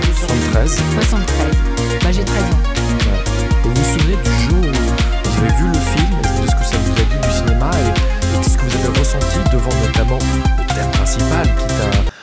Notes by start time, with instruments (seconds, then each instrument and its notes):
Already playing: analog synth pad D#3 D#4 F4 A#4 G5
0.03 synth arpeggio sound D#4, kick, clap, closed hi-hat, ride, shaker
0.16 synth arpeggio sound C5, closed hi-hat
0.28 analog synth bass D#2, analog polysynth A#3 F4 G4 D#5, synth arpeggio sound D#4, open hi-hat, ride, shaker
0.41 analog polysynth A#3 F4 G4 F5, synth arpeggio sound D#4, closed hi-hat, shaker
0.53 synth arpeggio sound D#4, kick, closed hi-hat, ride, shaker
0.66 synth arpeggio sound D#5, closed hi-hat
0.78 analog synth bass D#2, analog polysynth A#3 F4 G4 C#5, synth arpeggio sound D#4, clap, open hi-hat, ride, shaker
0.91 synth arpeggio sound D#4, closed hi-hat, shaker
1.03 synth arpeggio sound D#4, kick, clap, closed hi-hat, ride, shaker
1.16 synth arpeggio sound F5
1.28 analog synth bass C#2, analog polysynth C#4 F4 A#4 F5, synth arpeggio sound D#4, open hi-hat, ride, shaker
1.40 synth arpeggio sound D#4, closed hi-hat, shaker
1.52 analog synth pad A#3 C#4, synth arpeggio sound A#4, kick, closed hi-hat, ride, shaker
1.65 synth arpeggio sound A#3, closed hi-hat
1.77 analog synth bass A#1, synth arpeggio sound A#3, analog polysynth C#4 F4 A#4 F5, open hi-hat, ride, shaker
1.90 synth arpeggio sound A#4, closed hi-hat, shaker
2.02 synth arpeggio sound A#3, kick, clap, closed hi-hat, ride, shaker
2.15 synth arpeggio sound A#4, closed hi-hat
2.27 analog synth bass A#1, synth arpeggio sound A#3, analog polysynth C#4 F4 A#4 F5, open hi-hat, ride, shaker
2.40 synth arpeggio sound A#3, analog polysynth C#4 F4 A#4 G5, closed hi-hat, shaker
2.52 synth arpeggio sound A#3, kick, closed hi-hat, ride, shaker
2.64 synth arpeggio sound C#5, closed hi-hat
2.76 analog synth bass A#1, synth arpeggio sound A#3, analog polysynth C#4 F4 A#4 D#5, clap, open hi-hat, ride, shaker
2.89 synth arpeggio sound A#3, closed hi-hat, shaker
3.01 synth arpeggio sound A#3, kick, clap, closed hi-hat, ride, shaker
3.14 synth arpeggio sound D#5
3.26 analog synth bass G#1, synth arpeggio sound A#3, analog polysynth C#4 F4 A#4 F5, open hi-hat, ride, shaker
3.39 synth arpeggio sound A#3, closed hi-hat, shaker
3.51 synth arpeggio sound A#4, kick, closed hi-hat, ride, shaker
3.64 synth arpeggio sound A#3, closed hi-hat
3.76 analog synth bass A#1, synth arpeggio sound A#3, analog polysynth C#4 F4 A#4 F5, open hi-hat, ride, shaker
3.88 synth arpeggio sound A#4, closed hi-hat, shaker
4.00 synth arpeggio sound A#3, kick, clap, closed hi-hat, ride, shaker
4.13 synth arpeggio sound C5, closed hi-hat
4.25 analog synth bass A#1, synth arpeggio sound A#3, analog polysynth C#4 F4 A#4 F5, open hi-hat, ride, shaker
4.38 synth arpeggio sound A#3, analog polysynth C#4 F4 A#4 G5, closed hi-hat, shaker
4.50 synth arpeggio sound A#3, kick, closed hi-hat, ride, swell, shaker
4.63 synth arpeggio sound D#5, closed hi-hat
4.75 analog synth bass A#1, synth arpeggio sound A#3, analog polysynth C#4 F4 A#4 D#5, clap, open hi-hat, ride, shaker
4.88 synth arpeggio sound A#3, closed hi-hat, shaker
4.99 synth arpeggio sound A#3, kick, clap, closed hi-hat, ride, shaker
5.12 synth arpeggio sound F5, closed hi-hat
5.24 analog synth bass A#1, synth arpeggio sound A#3, analog polysynth C4 G4 G#4 F5, open hi-hat, high tom, ride, shaker
5.37 synth arpeggio sound A#3, closed hi-hat, mid tom, shaker
5.49 analog synth pad G#3 F4, synth arpeggio sound A#4, synth pluck G#5, kick, closed hi-hat, ride, shaker
5.62 synth arpeggio sound C4, closed hi-hat
5.74 analog synth bass F1, analog polysynth C4 G4 G#4 F5, synth arpeggio sound C4, open hi-hat, ride, shaker
5.87 synth arpeggio sound A#4, closed hi-hat, shaker
5.98 synth arpeggio sound C4, synth pluck G5, kick, clap, closed hi-hat, ride, shaker
6.12 synth arpeggio sound A#4, closed hi-hat
6.23 analog synth bass F1, analog polysynth C4 G4 G#4 F5, synth arpeggio sound C4, synth pluck G5, open hi-hat, ride, shaker
6.36 analog polysynth C4 G4 G#4 G5, synth arpeggio sound C4, closed hi-hat, shaker
6.48 synth arpeggio sound C4, synth pluck F5, kick, closed hi-hat, ride, shaker
6.61 synth arpeggio sound C5, closed hi-hat
6.73 analog synth bass F1, analog polysynth C4 G4 G#4 D#5, synth arpeggio sound C4, clap, open hi-hat, ride, shaker
6.86 synth arpeggio sound C4, closed hi-hat, shaker
6.98 synth arpeggio sound C4, kick, clap, closed hi-hat, ride, shaker
7.11 synth arpeggio sound D#5
7.23 analog synth bass D#1, analog polysynth C4 G4 G#4 F5, synth arpeggio sound C4, synth pluck D#5, open hi-hat, ride, shaker
7.36 synth arpeggio sound C4, closed hi-hat, shaker
7.47 synth arpeggio sound G#4, analog synth pad C5, synth pluck F5, kick, closed hi-hat, ride, shaker
7.60 synth arpeggio sound C4, closed hi-hat
7.72 analog synth bass F1, analog polysynth C4 G4 G#4 F5, synth arpeggio sound C4, open hi-hat, ride, shaker
7.85 synth arpeggio sound G#4, closed hi-hat, shaker
7.97 synth arpeggio sound C4, synth pluck C5, kick, clap, closed hi-hat, ride, shaker
8.10 synth arpeggio sound G#4, closed hi-hat
8.22 analog synth bass F1, analog polysynth C4 G4 G#4 F5, synth arpeggio sound C4, open hi-hat, ride, shaker
8.35 analog polysynth C4 G4 G#4 G5, synth arpeggio sound C4, closed hi-hat, shaker
8.47 synth arpeggio sound C4, kick, closed hi-hat, ride, shaker
8.59 synth arpeggio sound C5, closed hi-hat
8.71 analog synth bass F1, analog polysynth C4 G4 G#4 D#5, synth arpeggio sound C4, clap, open hi-hat, ride, shaker
8.84 synth arpeggio sound C4, closed hi-hat, shaker
8.96 synth arpeggio sound C4, synth pluck C5, kick, clap, closed hi-hat, ride, shaker
9.09 synth arpeggio sound C5
9.21 analog synth bass D#1, analog polysynth C4 E4 G4 E5, synth arpeggio sound C4, open hi-hat, ride, shaker
9.34 synth arpeggio sound C4, closed hi-hat, shaker
9.46 analog synth pad C4 E4 G4, synth arpeggio sound C5, synth pluck E5, kick, closed hi-hat, ride, shaker
9.59 synth arpeggio sound C4, closed hi-hat
9.71 analog synth bass C2, analog polysynth C4 E4 G4 E5, synth arpeggio sound C4, open hi-hat, ride, shaker
9.83 synth arpeggio sound C5, closed hi-hat, shaker
9.95 synth arpeggio sound C4, synth pluck G5, kick, clap, closed hi-hat, ride, shaker
10.08 synth arpeggio sound C5, closed hi-hat
10.20 analog synth bass C2, analog polysynth C4 E4 G4 E5, synth arpeggio sound C4, open hi-hat, ride, shaker
10.33 analog polysynth C4 E4 G4 G5, synth arpeggio sound C4, closed hi-hat, shaker
10.45 synth arpeggio sound C4, synth pluck G5, kick, closed hi-hat, ride, shaker
10.58 synth arpeggio sound E5, closed hi-hat
10.70 analog synth bass C2, analog polysynth C4 E4 G4 C5, synth arpeggio sound C4, synth pluck F5, clap, open hi-hat, ride, shaker
10.83 synth arpeggio sound C4, closed hi-hat, shaker
10.94 synth arpeggio sound C4, synth pluck E5, kick, clap, closed hi-hat, ride, shaker
11.07 synth arpeggio sound E5
11.19 analog synth bass A#1, analog polysynth C4 E4 G4 E5, synth arpeggio sound C4, open hi-hat, ride, shaker
11.32 synth arpeggio sound C4, closed hi-hat, shaker
11.44 synth arpeggio sound C5, synth pluck E5, kick, closed hi-hat, ride, shaker
11.57 synth arpeggio sound C4, closed hi-hat
11.69 analog synth bass C2, analog polysynth C4 E4 G4 E5, synth arpeggio sound C4, open hi-hat, ride, shaker
11.82 synth arpeggio sound C5, closed hi-hat, shaker
11.93 synth arpeggio sound C4, kick, clap, closed hi-hat, ride, shaker